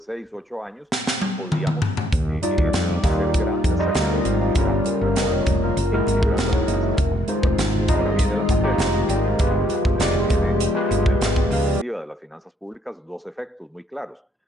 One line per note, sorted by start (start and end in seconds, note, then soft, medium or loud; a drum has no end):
0.92 snare medium
1.07 snare medium
1.22 high tom medium
1.52 mid tom medium
1.67 mid tom medium
1.82 floor tom loud
1.97 floor tom loud
2.12 2.37 D#2 loud
2.12 5.73 G3 medium
2.12 4.53 D#4 medium
2.12 5.73 F4 medium
2.12 4.53 D5 medium
2.12 kick loud
2.12 closed hi-hat medium
2.12 muted conga soft
2.12 low conga medium
2.42 2.84 G3 medium
2.42 2.84 D#4 medium
2.42 2.84 F4 medium
2.42 2.85 D5 medium
2.42 closed hi-hat medium
2.42 muted conga soft
2.42 high conga medium
2.58 2.70 D#2 loud
2.58 kick medium
2.73 2.98 F2 medium
2.73 snare loud
2.73 closed hi-hat medium
2.73 muted conga soft
2.73 high conga medium
2.89 low conga medium
3.03 3.40 D#2 medium
3.03 3.55 G3 medium
3.03 3.56 D#4 medium
3.03 3.56 F4 medium
3.03 3.56 G4 loud
3.03 kick medium
3.03 snare soft
3.03 closed hi-hat medium
3.03 high conga medium
3.03 low conga medium
3.34 kick medium
3.34 closed hi-hat medium
3.34 muted conga soft
3.64 3.88 F2 medium
3.64 kick medium
3.64 closed hi-hat medium
3.64 muted conga soft
3.64 high conga medium
3.79 4.31 G3 medium
3.79 4.31 D#4 medium
3.79 4.31 F4 medium
3.79 3.95 D#5 loud
3.95 4.19 D2 loud
3.95 4.10 G4 medium
3.95 4.09 D5 medium
3.95 snare loud
3.95 closed hi-hat medium
3.95 high conga medium
4.10 4.25 A#4 soft
4.10 4.24 D#5 medium
4.25 4.49 G#1 medium
4.25 4.40 C5 medium
4.25 4.40 F5 medium
4.25 closed hi-hat medium
4.25 high conga soft
4.41 4.70 D5 soft
4.41 4.69 G5 medium
4.55 4.80 G1 loud
4.55 5.76 C#3 medium
4.55 4.97 G3 medium
4.55 6.96 A#3 medium
4.55 4.98 C#4 medium
4.55 4.87 F4 medium
4.55 4.87 A#4 medium
4.55 kick loud
4.55 closed hi-hat medium
4.55 low conga medium
4.85 closed hi-hat medium
4.85 muted conga soft
4.85 high conga medium
5.01 5.16 G1 medium
5.01 5.16 F4 soft
5.01 5.16 A#4 medium
5.16 5.40 F1 medium
5.16 5.31 A#4 medium
5.16 5.31 D#5 medium
5.16 snare loud
5.16 closed hi-hat medium
5.16 high conga medium
5.32 5.61 G4 medium
5.32 5.61 C#5 medium
5.32 low conga medium
5.46 5.71 F1 medium
5.46 kick medium
5.46 closed hi-hat medium
5.46 high conga medium
5.46 low conga medium
5.64 5.92 F4 medium
5.64 5.91 A#4 medium
5.77 6.01 F#1 medium
5.77 6.97 E3 medium
5.77 11.78 G#3 medium
5.77 6.97 F#4 medium
5.77 closed hi-hat medium
5.93 6.34 G#3 medium
5.93 6.08 E4 medium
5.93 6.08 F#4 medium
5.93 6.08 A#4 medium
6.07 6.31 G#1 medium
6.07 closed hi-hat medium
6.07 high conga medium
6.23 6.37 D#4 medium
6.23 6.37 G#4 medium
6.23 kick medium
6.37 6.62 E1 medium
6.37 6.52 E4 medium
6.37 6.52 A#4 medium
6.37 snare loud
6.37 closed hi-hat medium
6.37 muted conga soft
6.37 high conga medium
6.53 6.67 G#4 medium
6.53 6.67 C#5 medium
6.53 kick medium
6.67 6.92 F#1 medium
6.67 6.82 A#4 medium
6.67 6.82 D#5 medium
6.67 closed hi-hat medium
6.67 high conga soft
6.83 7.12 A#4 soft
6.83 7.11 E5 medium
6.97 7.22 F1 loud
6.97 9.38 D#3 medium
6.97 9.38 C4 medium
6.97 9.38 F4 medium
6.97 kick loud
6.97 closed hi-hat medium
6.97 muted conga soft
6.97 low conga medium
7.28 7.69 G#3 medium
7.28 7.70 D#4 medium
7.28 7.70 F4 medium
7.28 7.70 C5 medium
7.28 closed hi-hat medium
7.28 high conga medium
7.43 7.55 F1 medium
7.43 kick medium
7.58 7.89 G#1 medium
7.58 snare loud
7.58 closed hi-hat medium
7.58 muted conga soft
7.58 high conga medium
7.74 low conga medium
7.88 8.25 G1 medium
7.88 7.95 G3 medium
7.88 8.40 D#4 medium
7.88 8.40 F4 medium
7.88 8.41 D#5 medium
7.88 kick medium
7.88 closed hi-hat medium
7.88 high conga medium
7.88 low conga medium
7.95 8.43 G#3 medium
8.19 kick medium
8.19 closed hi-hat medium
8.19 muted conga soft
8.49 8.73 G#1 medium
8.49 kick medium
8.49 closed hi-hat medium
8.49 high conga medium
8.63 9.15 G#3 medium
8.63 9.16 D#4 medium
8.63 9.16 F4 medium
8.63 9.16 G4 loud
8.78 9.03 F1 loud
8.78 snare loud
8.78 closed hi-hat medium
8.78 muted conga soft
8.78 high conga medium
8.94 9.09 A#4 medium
8.94 9.09 D#5 medium
9.09 9.33 G#1 medium
9.09 9.24 D5 medium
9.09 9.24 G5 medium
9.09 closed hi-hat medium
9.09 muted conga soft
9.09 high conga soft
9.24 9.54 C5 soft
9.24 9.53 F5 medium
9.38 9.64 G1 loud
9.38 11.79 F3 medium
9.38 9.81 G#3 medium
9.38 11.79 B3 medium
9.38 9.81 F4 medium
9.38 11.79 G4 medium
9.38 9.81 G4 medium
9.38 9.82 B4 loud
9.38 kick loud
9.38 closed hi-hat medium
9.38 muted conga soft
9.38 low conga medium
9.69 closed hi-hat medium
9.69 high conga medium
9.85 9.97 G1 medium
9.85 kick medium
9.99 10.24 F1 medium
9.99 10.52 G#3 medium
9.99 10.52 F4 medium
9.99 10.52 G4 medium
9.99 10.53 D5 medium
9.99 snare medium
9.99 closed hi-hat medium
9.99 muted conga soft
9.99 high conga medium
10.14 low conga medium
10.30 10.67 F1 medium
10.30 kick medium
10.30 closed hi-hat medium
10.30 muted conga soft
10.30 high conga medium
10.30 low conga medium
10.60 closed hi-hat medium
10.60 muted conga soft
10.75 11.17 G#3 medium
10.75 11.17 F4 medium
10.75 10.91 G4 medium
10.75 10.91 B4 loud
10.91 11.15 G1 medium
10.91 closed hi-hat medium
10.91 muted conga soft
10.91 high conga medium
11.06 kick medium
11.21 11.45 G#1 medium
11.21 snare loud
11.21 closed hi-hat medium
11.21 muted conga soft
11.21 high conga medium
11.36 11.52 D5 soft
11.36 11.51 G5 medium
11.36 kick medium
11.51 11.75 C#2 medium
11.51 11.67 B4 medium
11.51 11.67 F5 medium
11.51 open hi-hat medium
11.51 muted conga soft
11.51 high conga soft
11.68 11.81 G#4 soft
11.68 11.81 D5 medium